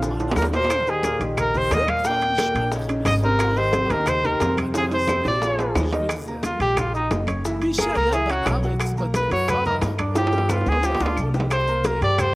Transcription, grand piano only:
0.03 0.17 D3 medium
0.03 0.17 D4 medium
0.03 0.17 F4 medium
0.20 0.47 D3 medium
0.20 0.47 D4 medium
0.20 0.48 F4 medium
0.53 0.81 A#2 medium
0.53 0.81 A#3 medium
0.53 0.81 A#4 medium
0.87 1.01 D#3 medium
0.87 1.01 D#4 medium
0.87 1.01 G4 medium
1.04 1.18 A#2 medium
1.04 1.18 A#3 medium
1.04 1.18 A#4 medium
1.21 1.48 D#3 medium
1.21 1.49 D#4 medium
1.21 1.49 G4 medium
1.54 1.68 D#3 medium
1.54 1.68 D#4 medium
1.54 1.68 G4 medium
1.71 1.99 A#2 medium
1.71 1.99 A#3 medium
1.71 1.99 A#4 medium
2.05 2.32 A#2 medium
2.05 2.32 A#3 medium
2.05 2.33 A#4 medium
2.38 2.66 A#2 medium
2.38 2.66 A#3 medium
2.38 2.66 A#4 medium
2.71 2.86 C#3 medium
2.71 2.86 C#4 medium
2.71 2.86 D#4 medium
2.89 3.16 C#3 medium
2.89 3.16 C#4 medium
2.89 3.17 D#4 medium
3.23 3.51 C3 medium
3.23 3.51 C4 medium
3.23 3.51 C5 medium
3.56 3.70 D#3 medium
3.56 3.70 D#4 medium
3.56 3.71 G4 medium
3.74 3.87 C3 medium
3.74 3.87 C4 medium
3.74 3.87 C5 medium
3.91 4.18 D#3 medium
3.91 4.18 D#4 medium
3.91 4.18 G4 medium
4.24 4.38 D#3 medium
4.24 4.38 D#4 medium
4.24 4.38 G4 medium
4.41 4.69 C3 medium
4.41 4.69 C4 medium
4.41 4.69 C5 medium
4.75 5.02 C3 medium
4.75 5.02 C4 medium
4.75 5.03 C5 medium
5.08 5.36 C3 medium
5.08 5.36 C4 medium
5.08 5.36 C5 medium
5.43 5.56 F3 medium
5.43 5.56 F4 medium
5.43 5.57 G#4 medium
5.60 5.87 F3 medium
5.60 5.87 F4 medium
5.60 5.87 G#4 medium
5.93 6.07 D#3 medium
5.93 6.07 D#4 medium
5.93 6.07 D#5 medium
6.27 6.55 A#3 medium
6.27 6.55 A#4 medium
6.27 6.55 A#5 medium
6.60 6.88 G3 medium
6.60 6.88 G4 medium
6.60 6.88 G5 medium
6.94 7.22 D#4 medium
6.94 7.22 D#5 medium
6.94 7.22 D#6 medium
7.27 7.42 C#4 medium
7.27 7.42 C#5 medium
7.27 7.42 C#6 medium
7.45 7.73 E3 medium
7.45 7.73 E4 medium
7.45 7.73 E5 medium
7.79 8.07 A#3 medium
7.79 8.07 A#4 medium
7.79 8.07 A#5 medium
8.13 8.27 E3 medium
8.13 8.27 E4 medium
8.13 8.27 E5 medium
8.30 8.57 C#4 medium
8.30 8.58 C#5 medium
8.30 8.58 C#6 medium
8.64 8.91 F#3 medium
8.64 8.92 F#4 medium
8.64 8.92 F#5 medium
8.98 9.25 A#3 medium
8.98 9.25 A#4 medium
8.98 9.25 A#5 medium
9.32 9.59 F#3 medium
9.32 9.59 F#4 medium
9.32 9.59 F#5 medium
9.65 9.93 D#4 medium
9.65 9.93 D#5 medium
9.65 9.93 D#6 medium
9.99 10.13 D4 medium
9.99 10.13 D5 medium
9.99 10.14 D6 medium
10.16 10.44 F3 medium
10.16 10.44 F4 medium
10.16 10.44 F5 medium
10.49 10.77 B3 medium
10.49 10.77 B4 medium
10.49 10.77 B5 medium
10.83 10.97 F3 medium
10.83 10.97 F4 medium
10.83 10.97 F5 medium
11.01 11.28 D4 medium
11.01 11.29 D5 medium
11.01 11.29 D6 medium
11.34 11.62 G3 medium
11.34 11.62 G4 medium
11.34 11.63 G5 medium
11.68 11.96 A#3 medium
11.68 11.96 A#4 medium
11.68 11.96 A#5 medium
12.02 12.30 G3 medium
12.02 12.30 G4 medium
12.02 12.30 G5 medium

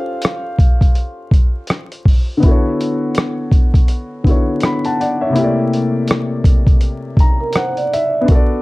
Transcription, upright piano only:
0.00 2.37 C#4 medium
0.00 2.38 F4 medium
0.00 2.40 G4 medium
0.00 2.42 A4 medium
0.00 2.43 C5 medium
2.37 4.19 D3 medium
2.37 4.21 B3 medium
2.43 4.22 E4 medium
2.43 4.24 F#4 medium
2.48 4.25 A4 medium
2.48 4.27 C#5 medium
4.24 5.35 D3 medium
4.24 5.36 B3 medium
4.24 5.34 E4 medium
4.28 5.37 F#4 medium
4.28 5.38 A4 medium
4.28 4.65 C#5 medium
4.65 4.84 B5 medium
4.85 4.99 F#5 medium
4.85 4.99 A5 medium
5.00 5.21 D5 medium
5.00 5.20 F#5 medium
5.21 5.56 C#5 medium
5.21 5.56 E5 medium
5.30 8.22 C3 medium
5.30 8.23 A#3 medium
5.35 8.24 E4 medium
5.35 8.26 G4 medium
5.41 8.27 A3 medium
5.41 8.29 D5 medium
7.20 7.54 A#5 medium
7.56 7.90 F#5 medium
7.93 8.27 E5 medium
8.21 8.61 B3 medium
8.21 8.61 D4 medium
8.28 8.61 F#4 medium
8.28 8.61 A4 medium
8.35 8.61 D5 medium

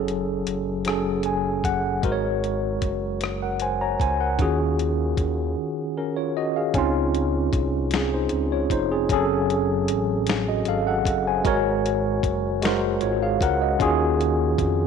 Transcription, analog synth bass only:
0.00 0.43 F#1 loud
0.48 1.61 F#1 medium
1.65 2.00 F#1 medium
2.04 2.78 G#1 loud
2.83 3.96 F#1 medium
4.01 4.41 C#2 medium
4.40 5.14 D#2 loud
5.18 5.55 D#2 medium
6.75 7.49 C#2 loud
7.54 8.27 C2 medium
8.32 8.67 C#2 medium
8.71 9.06 F1 medium
9.10 9.91 F#1 loud
9.89 10.63 A1 medium
10.67 11.02 G#1 loud
11.06 11.41 F#1 loud
11.46 12.20 G#1 loud
12.24 12.98 F#1 medium
13.03 13.38 G#1 loud
13.41 13.76 C#2 medium
13.81 14.55 D#2 loud
14.59 14.86 F2 loud

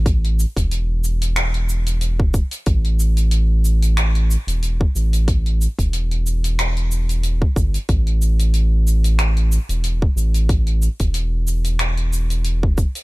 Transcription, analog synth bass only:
0.00 0.45 A1 medium
0.57 2.41 E1 loud
2.67 4.37 A1 medium
4.47 4.86 E1 medium
4.95 5.67 A1 medium
5.79 7.22 E1 loud
7.23 7.44 E1 loud
7.56 7.77 G1 loud
7.89 9.58 A1 medium
9.69 10.07 E1 medium
10.16 10.88 A1 medium
11.00 12.84 E1 loud

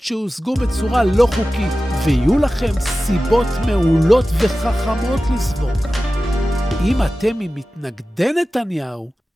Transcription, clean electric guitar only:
3.63 3.84 D4 medium
3.63 3.84 D5 loud
4.50 4.71 D4 medium
4.50 4.71 D5 medium
5.17 5.38 A#3 medium
5.17 5.38 A#4 medium
6.04 6.25 D4 medium
6.04 6.25 D5 loud
6.71 6.82 D5 medium
6.90 7.05 D5 medium

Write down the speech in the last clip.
שהושגו בצורה לא חוקית, ויהיו לכם סיבות מעולות וחכמות לסבור כך. אם אתם ממתנגדי נתניהו,